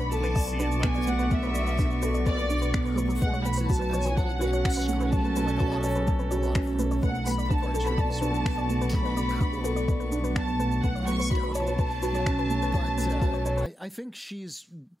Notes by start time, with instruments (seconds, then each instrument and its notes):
Already playing: detuned saw bass B1, felt piano A3 D4, string quartet B3 F#4 C#6, violin section B5
0.00 shaker
0.05 string quartet D5
0.12 felt piano A4, violin section A5, shaker
0.24 synth arpeggio sound B4, shaker
0.35 synth arpeggio sound D5, felt piano D5, kick, shaker
0.47 synth arpeggio sound B4, shaker
0.59 felt piano D4, synth arpeggio sound B4, violin section A5, shaker
0.72 shaker
0.83 felt piano B3, synth arpeggio sound B4, violin section G#5, finger snap, kick, shaker
0.95 synth arpeggio sound D5, shaker
1.07 felt piano A3, synth arpeggio sound B4, violin section F#5, shaker
1.19 synth arpeggio sound B4, shaker
1.31 felt piano A3, violin section E5, kick, shaker
1.43 synth arpeggio sound B4, shaker
1.55 felt piano A3, synth arpeggio sound D5, shaker
1.67 synth arpeggio sound B4, shaker
1.79 felt piano D4, synth arpeggio sound B4, kick, shaker
1.91 shaker
2.02 felt piano A4, synth arpeggio sound B4, shaker
2.14 synth arpeggio sound D5, shaker
2.26 synth arpeggio sound B4, felt piano D5, violin section D5, kick, shaker
2.38 synth arpeggio sound B4, shaker
2.50 felt piano D4, shaker
2.62 synth arpeggio sound B4, shaker
2.74 felt piano B3, synth arpeggio sound D5, finger snap, kick, shaker
2.85 synth arpeggio sound B4, shaker
2.98 felt piano A3, synth arpeggio sound B4, shaker
3.10 shaker
3.21 detuned saw bass B1, string quartet F#3, felt piano A3, synth arpeggio sound B4, violin section F#5, kick, shaker
3.33 synth arpeggio sound C#5, shaker
3.45 felt piano A3, synth arpeggio sound B4, violin section B5, shaker
3.57 synth arpeggio sound B4, shaker
3.63 violin section B5
3.68 felt piano F#4, violin section A5, kick, shaker
3.81 synth arpeggio sound B4, shaker
3.86 string quartet C#4
3.93 synth arpeggio sound C#5, felt piano C#5, shaker
4.04 synth arpeggio sound B4, violin section G#5, shaker
4.16 synth arpeggio sound B4, violin section F#5, felt piano A5, kick, shaker
4.30 shaker
4.41 felt piano F#4, synth arpeggio sound B4, shaker
4.53 string quartet A4, synth arpeggio sound C#5, shaker
4.65 felt piano C#4, synth arpeggio sound B4, finger snap, kick, shaker
4.77 synth arpeggio sound B4, shaker
4.88 felt piano A3, shaker
5.00 synth arpeggio sound B4, shaker
5.12 felt piano A3, synth arpeggio sound C#5, violin section A5, kick, shaker
5.24 synth arpeggio sound B4, shaker
5.36 felt piano A3, synth arpeggio sound B4, shaker
5.48 shaker
5.60 felt piano F#4, synth arpeggio sound B4, kick, shaker
5.72 synth arpeggio sound C#5, shaker
5.83 synth arpeggio sound B4, felt piano C#5, shaker
5.95 synth arpeggio sound B4, shaker
6.07 felt piano A5, kick, shaker
6.19 synth arpeggio sound B4, shaker
6.31 felt piano F#4, synth arpeggio sound C#5, shaker
6.43 synth arpeggio sound B4, shaker
6.55 felt piano C#4, synth arpeggio sound B4, finger snap, kick, shaker
6.67 shaker
6.79 felt piano A3, synth arpeggio sound B4, shaker
6.91 synth arpeggio sound C#5, shaker
7.03 detuned saw bass B1, felt piano A3, string quartet B3, synth arpeggio sound B4, violin section F#5, kick, shaker
7.15 shaker
7.26 felt piano A3, string quartet F#4, synth arpeggio sound B4, violin section B5, shaker
7.38 synth arpeggio sound D5, string quartet D5, shaker
7.50 felt piano D4, synth arpeggio sound B4, violin section A5, string quartet C#6, kick, shaker
7.62 synth arpeggio sound B4, shaker
7.74 felt piano A4, shaker
7.86 synth arpeggio sound B4, violin section B5, shaker
7.98 felt piano D5, synth arpeggio sound D5, violin section A5, kick, shaker
8.09 synth arpeggio sound B4, shaker
8.21 felt piano D4, synth arpeggio sound B4, shaker
8.34 shaker
8.45 felt piano B3, synth arpeggio sound B4, finger snap, kick, shaker
8.58 synth arpeggio sound D5, shaker
8.69 felt piano A3, synth arpeggio sound B4, shaker
8.81 synth arpeggio sound B4, shaker
8.93 felt piano A3, violin section B5, kick, shaker
9.05 synth arpeggio sound B4, shaker
9.17 felt piano A3, synth arpeggio sound D5, shaker
9.29 synth arpeggio sound B4, shaker
9.40 felt piano D4, synth arpeggio sound B4, kick, shaker
9.53 shaker
9.64 felt piano A4, synth arpeggio sound B4, shaker
9.76 synth arpeggio sound D5, shaker
9.88 synth arpeggio sound B4, felt piano D5, kick, shaker
10.00 synth arpeggio sound B4, shaker
10.12 felt piano D4, shaker
10.24 synth arpeggio sound B4, shaker
10.35 felt piano B3, synth arpeggio sound D5, violin section A5, finger snap, kick, shaker
10.48 synth arpeggio sound B4, shaker
10.59 felt piano A3, synth arpeggio sound B4, shaker
10.72 shaker
10.83 detuned saw bass B1, string quartet F#3, felt piano A3, synth arpeggio sound B4, violin section F#5, kick, shaker
10.95 synth arpeggio sound C#5, shaker
11.07 felt piano A3, synth arpeggio sound B4, violin section C#6, shaker
11.19 synth arpeggio sound B4, shaker
11.31 felt piano F#4, violin section B5, kick, shaker
11.41 string quartet C#4, synth arpeggio sound B4, shaker
11.55 felt piano C#5, synth arpeggio sound C#5, violin section A5, shaker
11.67 synth arpeggio sound B4, shaker
11.79 synth arpeggio sound B4, felt piano A5, kick, shaker
11.91 shaker
12.02 felt piano F#4, synth arpeggio sound B4, shaker
12.15 synth arpeggio sound C#5, shaker
12.26 felt piano C#4, synth arpeggio sound B4, finger snap, kick, shaker
12.38 synth arpeggio sound B4, shaker
12.50 felt piano A3, shaker
12.54 string quartet A4
12.62 synth arpeggio sound B4, shaker
12.74 synth arpeggio sound C#5, kick, shaker
12.86 synth arpeggio sound B4, shaker
12.98 felt piano A3, synth arpeggio sound B4, shaker
13.10 shaker
13.22 felt piano F#4, synth arpeggio sound B4, kick, shaker
13.34 synth arpeggio sound C#5, shaker
13.46 synth arpeggio sound B4, felt piano C#5, shaker
13.57 synth arpeggio sound B4, shaker